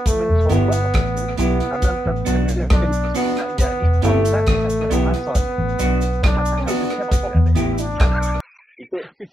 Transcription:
0.06 trombone A3, kick, closed hi-hat, cabasa
0.29 fingered electric bass E1
0.49 fingered electric bass G1, clean electric guitar B3 E4 G4, trombone B3, closed hi-hat, cabasa
0.72 closed hi-hat, cabasa
0.94 fingered electric bass A1, kick, cross-stick, closed hi-hat
1.17 cabasa
1.37 fingered electric bass B1, clean electric guitar B3 E4 G4, trombone B3, closed hi-hat, cabasa
1.60 closed hi-hat
1.82 kick, closed hi-hat, cabasa
2.05 fingered electric bass A1, muted clean electric guitar stroke
2.25 fingered electric bass B1, clean electric guitar B3 D4 F#4, closed hi-hat, cabasa
2.48 closed hi-hat, cabasa
2.70 fingered electric bass B1, trombone D4, kick, cross-stick, closed hi-hat
2.93 cabasa
3.14 clean electric guitar B3 D4 F#4, trombone B3, open hi-hat, cabasa
3.37 cross-stick, closed hi-hat
3.58 trombone B3, kick, closed hi-hat, cabasa
3.82 fingered electric bass E1
4.02 fingered electric bass G1, trombone A3, clean electric guitar B3 E4 G4, closed hi-hat, cabasa
4.25 closed hi-hat, cabasa
4.47 fingered electric bass A1, kick, cross-stick, closed hi-hat
4.70 cabasa
4.90 fingered electric bass B1, clean electric guitar B3 E4 G4, trombone B3, closed hi-hat, cabasa
5.14 closed hi-hat
5.35 kick, closed hi-hat, cabasa
5.58 fingered electric bass A1
5.79 fingered electric bass B1, clean electric guitar B3 D4 F#4, closed hi-hat, cabasa
6.01 muted clean electric guitar stroke, closed hi-hat, cabasa
6.23 fingered electric bass B1, trombone D4, kick, cross-stick, closed hi-hat
6.46 cabasa
6.61 trombone C4
6.67 clean electric guitar B3 D4 F#4, trombone B3, open hi-hat, cabasa
6.90 cross-stick, closed hi-hat
7.11 kick, closed hi-hat, cabasa
7.35 fingered electric bass E2
7.55 fingered electric bass A1, clean electric guitar B3 E4 G4, closed hi-hat, cabasa
7.72 trombone E4
7.78 trombone D4, closed hi-hat, cabasa
8.00 fingered electric bass B1, kick, cross-stick, closed hi-hat
8.23 cabasa

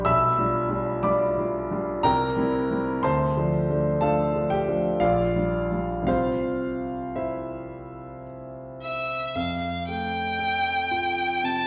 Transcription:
0.05 grand piano B1 E5 B5 E6
0.38 grand piano G3 D4 F4
0.69 grand piano G3 D4 F4
1.03 grand piano G3 D4 F4 D5 B5 D6
1.38 grand piano G3 D4 F4
1.71 grand piano G3 D4 F4
2.03 grand piano C2 A#4 G5 A#5
2.37 grand piano G3 C4 E4
2.71 grand piano G3 C4 E4
3.03 grand piano D2 C5 A5 C6
3.37 grand piano F3 A3 D4
3.70 grand piano F3 A3 D4
4.01 grand piano F3 A3 D4 A4 F5 A5
4.35 grand piano F3 A3 D4
4.50 grand piano G4 G5
4.68 grand piano F3 A3 D4
5.00 grand piano A#1 F4 D5 F5
5.36 grand piano G3 D4
5.72 grand piano G3 D4
6.03 grand piano C2 G3 C4 F5
6.08 grand piano F4 C5
7.16 grand piano E4 C5 E5
8.82 violin E5
9.35 grand piano F2, violin F5
9.88 grand piano A3, violin G5
10.39 grand piano A4
10.91 grand piano F4
11.43 grand piano C3, violin A5

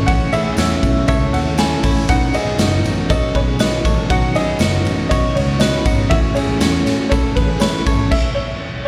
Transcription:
Already playing: string machine A3 C#4 E4, reed electric piano C#4 E4 A4 C#5
0.06 picked electric bass A1, steel-string acoustic guitar A2 E3 A3 C#4 E4, reed electric piano C#4 E4 A4 C#5, clean electric guitar C#4 F#4, upright piano F#5, kick, ride
0.32 steel-string acoustic guitar A3 C#4, reed electric piano C#4 E4 A4 C#5, clean electric guitar E4 G#4, upright piano E5, ride, tambourine
0.57 picked electric bass E2, steel-string acoustic guitar E3 A3 C#4 E4, reed electric piano C#4 E4 A4 C#5, clean electric guitar C#4 F#4, snare, ride, tambourine
0.82 picked electric bass B1, steel-string acoustic guitar A3 C#4 E4, reed electric piano C#4 E4 A4 C#5, kick, ride, tambourine
1.08 picked electric bass C#2, reed electric piano C#4 E4 A4 C#5, clean electric guitar A4 C#5, upright piano E5, kick, ride, tambourine
1.33 picked electric bass D#2, reed electric piano C#4 E4 A4 C#5, upright piano F#5, ride
1.57 steel-string acoustic guitar E3 A3 C#4 E4, reed electric piano C#4 E4 A4 C#5, clean electric guitar E4 A4, upright piano G#5, snare, ride, tambourine
1.83 picked electric bass A1, steel-string acoustic guitar A3 C#4 E4, reed electric piano C#4 E4 A4 C#5, clean electric guitar C#4 E4, kick, open hi-hat, ride, tambourine
2.08 picked electric bass B1, steel-string acoustic guitar B2 D#3 F#3 C#4 D#4, string machine D#3 B3, reed electric piano D#4 F#4 B4 C#5, clean electric guitar D#4 F#4, upright piano F#5, kick, hi-hat pedal, ride, tambourine
2.33 steel-string acoustic guitar F#3 C#4 D#4, reed electric piano D#4 F#4 B4 C#5, clean electric guitar E4 G#4, upright piano D#5, ride, tambourine
2.46 picked electric bass B1
2.58 picked electric bass F#1, steel-string acoustic guitar D#3 F#3 C#4 D#4, reed electric piano D#4 F#4 B4 C#5, clean electric guitar D#4 F#4, snare, ride, tambourine
2.84 picked electric bass A1, steel-string acoustic guitar F#3 C#4 D#4, reed electric piano D#4 F#4 B4 C#5, ride, tambourine
3.09 reed electric piano D#4 F#4 B4 C#5, clean electric guitar F#4 A4, upright piano D#5, kick, ride, tambourine
3.34 picked electric bass B1, reed electric piano D#4 F#4 B4, clean electric guitar G#4 B4, upright piano C#5, kick, ride
3.59 steel-string acoustic guitar D#3 F#3 C#4 D#4, reed electric piano D#4 F#4 B4 C#5, clean electric guitar F#4 B4, upright piano D#5, snare, ride, tambourine
3.84 picked electric bass A1, steel-string acoustic guitar F#3 C#4 D#4, reed electric piano D#4 F#4 B4 C#5, clean electric guitar A4 C#5, kick, ride, tambourine
4.09 picked electric bass B1, steel-string acoustic guitar B2 D#3 F#3 C#4 D#4, reed electric piano D#4 F#4 B4 C#5, clean electric guitar D#4 F#4, string machine D#4, upright piano F#5, kick, ride, tambourine
4.35 steel-string acoustic guitar F#3 C#4 D#4, reed electric piano D#4 F#4 B4 C#5, clean electric guitar E4 G#4, upright piano D#5, ride, tambourine
4.59 picked electric bass F#1, steel-string acoustic guitar D#3 F#3 C#4, reed electric piano D#4 F#4 B4 C#5, clean electric guitar D#4 F#4, snare, ride, tambourine
4.63 steel-string acoustic guitar D#4
4.84 picked electric bass A1, steel-string acoustic guitar F#3 C#4 D#4, reed electric piano D#4 F#4 B4 C#5, ride, tambourine
5.09 picked electric bass B1, reed electric piano D#4 F#4 B4 C#5, clean electric guitar F#4 C#5, upright piano D#5, kick, ride, tambourine
5.35 picked electric bass C#2, reed electric piano F#4 B4 C#5, upright piano C#5, ride
5.59 steel-string acoustic guitar D#3 F#3 C#4, reed electric piano D#4 F#4 B4 C#5, clean electric guitar F#4 B4, upright piano D#5, snare, ride, tambourine
5.64 steel-string acoustic guitar D#4
5.85 picked electric bass G#1, steel-string acoustic guitar F#3 C#4 D#4, reed electric piano D#4 F#4 B4 C#5, clean electric guitar D#4 F#4, kick, ride, tambourine
6.10 picked electric bass A1, steel-string acoustic guitar A2 E3 A3 C#4 E4, string machine E3 A3 C#4, reed electric piano C#4 E4 A4 C#5, clean electric guitar C#4 F#4, upright piano E5, kick, ride
6.35 steel-string acoustic guitar A3 C#4 E4, reed electric piano C#4 E4 A4 C#5, clean electric guitar E4 G#4, upright piano C#5, ride, tambourine
6.48 picked electric bass A1
6.59 picked electric bass E2, steel-string acoustic guitar E3 A3 C#4 E4, reed electric piano C#4 E4 A4 C#5, clean electric guitar C#4 F#4, snare, ride, tambourine
6.85 picked electric bass A2, steel-string acoustic guitar A3 C#4 E4, reed electric piano C#4 E4 A4 C#5, snare, ride, tambourine
7.09 reed electric piano C#4 E4 A4 C#5, clean electric guitar E4 A4, upright piano C#5, kick, ride, tambourine
7.35 picked electric bass A1, reed electric piano C#4 E4 A4 C#5, clean electric guitar G#4 B4, upright piano B4, kick, ride, tambourine
7.60 steel-string acoustic guitar E3 A3 C#4 E4, reed electric piano C#4 E4 A4 C#5, clean electric guitar E4 B4, upright piano C#5, snare, ride, tambourine
7.84 picked electric bass G#1, steel-string acoustic guitar A3 C#4 E4, reed electric piano C#4 E4 C#5, clean electric guitar A4 C#5, kick, ride, tambourine
8.11 upright piano E5, kick, crash
8.35 upright piano C#5

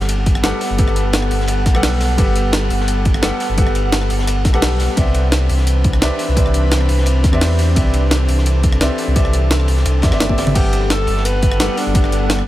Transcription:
Already playing: sub bass G1, felt piano G3 G4 A4 B4 F#5, analog synth pad G3 B3 A4 F#5
0.00 snare
0.09 closed hi-hat, ride
0.26 kick, closed hi-hat, ride
0.35 cross-stick
0.43 sub bass G1, felt piano G3 G4 A4 B4 F#5, snare, closed hi-hat, ride
0.61 snare, open hi-hat, ride
0.70 sub bass G1
0.77 felt piano G3 G4 A4 B4 F#5, kick, closed hi-hat, ride
0.88 cross-stick
0.96 closed hi-hat, ride
1.13 snare, closed hi-hat, ride
1.22 cross-stick
1.31 sub bass G1, open hi-hat, ride
1.40 snare
1.47 cross-stick, closed hi-hat, ride
1.66 sub bass B1, kick, snare, closed hi-hat, ride
1.74 felt piano G3 G4 A4 B4 F#5, cross-stick
1.83 snare, closed hi-hat, open hi-hat
2.00 snare, open hi-hat, ride
2.17 sub bass G1, felt piano G3 G4 A4 B4 F#5, kick, closed hi-hat, ride
2.36 closed hi-hat, ride
2.53 snare, closed hi-hat, ride
2.70 sub bass G1, open hi-hat, ride
2.81 snare
2.88 closed hi-hat, ride
3.05 kick, closed hi-hat, ride
3.14 cross-stick
3.22 sub bass G1, felt piano G3 G4 A4 B4 F#5, snare, closed hi-hat, ride
3.40 snare, open hi-hat, ride
3.49 sub bass G1
3.57 felt piano G3 G4 A4 B4 F#5, kick, closed hi-hat, ride
3.67 cross-stick
3.75 closed hi-hat, ride
3.92 snare, closed hi-hat, ride
4.01 cross-stick
4.10 sub bass G1, open hi-hat, ride
4.19 snare
4.27 cross-stick, closed hi-hat, ride
4.45 sub bass B1, kick, snare, closed hi-hat, ride
4.53 felt piano G3 G4 A4 B4 F#5, cross-stick
4.62 snare, closed hi-hat, open hi-hat
4.80 sub bass B1, snare, open hi-hat, ride
4.96 sub bass C2, analog synth pad E3 C4 D4 B4, felt piano C4 G4 B4 D5 E5, kick, closed hi-hat, ride
5.15 closed hi-hat, ride
5.32 snare, closed hi-hat, ride
5.49 sub bass C2, open hi-hat, ride
5.58 snare
5.67 closed hi-hat, ride
5.84 kick, closed hi-hat, ride
5.93 cross-stick
6.01 sub bass C2, felt piano C4 G4 B4 D5 E5, snare, closed hi-hat, ride
6.19 snare, open hi-hat, ride
6.28 sub bass C2
6.36 felt piano C4 G4 B4 D5 E5, kick, closed hi-hat, ride
6.46 cross-stick
6.54 closed hi-hat, ride
6.72 snare, closed hi-hat, ride
6.81 cross-stick
6.89 sub bass C2, open hi-hat, ride
6.98 snare
7.06 cross-stick, closed hi-hat, ride
7.24 sub bass E2, kick, snare, closed hi-hat, ride
7.32 felt piano C4 G4 B4 D5 E5, cross-stick
7.41 snare, closed hi-hat, open hi-hat
7.59 snare, open hi-hat, ride
7.75 sub bass C2, felt piano C4 G4 B4 D5 E5, analog synth pad A4, kick, closed hi-hat, ride
7.94 closed hi-hat, ride
8.11 snare, closed hi-hat, ride
8.28 sub bass C2, open hi-hat, ride
8.38 snare
8.46 closed hi-hat, ride
8.63 kick, closed hi-hat, ride
8.72 cross-stick
8.81 sub bass C2, felt piano C4 G4 B4 D5 E5, snare, closed hi-hat, ride
8.98 snare, open hi-hat, ride
9.07 sub bass C2
9.15 felt piano C4 G4 B4 D5 E5, kick, closed hi-hat, ride
9.25 cross-stick
9.33 closed hi-hat, ride
9.50 snare, closed hi-hat, ride
9.60 cross-stick
9.68 sub bass C2, open hi-hat, ride
9.77 snare
9.86 sub bass C2, cross-stick, closed hi-hat, ride
10.02 sub bass E2, felt piano C4 G4 B4 D5 E5, kick, snare, closed hi-hat, ride
10.11 sub bass G1, felt piano C4 G4 B4 D5 E5, cross-stick, snare, ride
10.20 sub bass G1, snare, closed hi-hat, high tom, ride
10.29 felt piano C4 G4 B4 D5 E5, kick, high tom
10.38 snare, open hi-hat, ride
10.47 mid tom
10.54 sub bass G1, felt piano G3 G4 A4 B4 F#5, analog synth pad G3 B3 F#5, alto saxophone G4, kick, closed hi-hat, crash, ride
10.73 closed hi-hat, ride
10.90 alto saxophone A4, snare, closed hi-hat, ride
11.07 sub bass G1, open hi-hat, ride
11.17 snare
11.25 alto saxophone B4, closed hi-hat, ride
11.43 kick, closed hi-hat, ride
11.52 cross-stick
11.59 sub bass G1, felt piano G3 G4 A4 B4 F#5, snare, closed hi-hat, ride
11.77 alto saxophone D4, snare, open hi-hat, ride
11.86 sub bass G1
11.94 felt piano G3 G4 A4 B4 F#5, kick, closed hi-hat, ride
12.04 cross-stick
12.12 closed hi-hat, ride
12.30 snare, closed hi-hat, ride
12.39 cross-stick

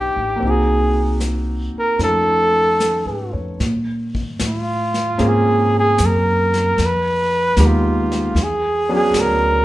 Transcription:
Already playing: upright bass B1, grand piano B3 D4 D#4 F4, flugelhorn G4
0.16 upright bass A1
0.36 grand piano A#3 C4
0.42 upright bass C2, grand piano D#4, brush sweep
0.46 grand piano F#4, flugelhorn G#4
1.20 snare, hi-hat pedal
1.74 muted upright bass stroke
1.79 flugelhorn A#4
1.99 upright bass F2, grand piano A3 C#4 D#4 F4, brush sweep, snare
2.04 flugelhorn A4
2.80 grand piano A4, snare, hi-hat pedal
3.06 upright bass G#2, grand piano B4
3.33 upright bass F2, grand piano C#5
3.60 upright bass A#2, brush sweep, snare
4.15 kick
4.39 upright bass A2, snare, hi-hat pedal
4.47 flugelhorn F4
4.94 snare
5.18 upright bass G#2, grand piano A#3 C4 C#4 F4 G#4, brush sweep, snare
5.28 flugelhorn G#4
5.80 flugelhorn G#4
5.98 upright bass F#2, snare, hi-hat pedal
6.06 flugelhorn A#4
6.54 snare
6.78 upright bass F2, brush sweep, snare
6.86 flugelhorn B4
7.57 upright bass D#2, grand piano G#3 B3 D#4 F4 G4, snare, hi-hat pedal
7.66 flugelhorn F4
8.12 snare
8.35 upright bass E2, brush sweep, snare
8.43 flugelhorn G#4
8.89 grand piano F#3 B3 C#4 D4 G#4
8.95 flugelhorn G#4
9.14 upright bass D2, snare, hi-hat pedal
9.20 flugelhorn A#4

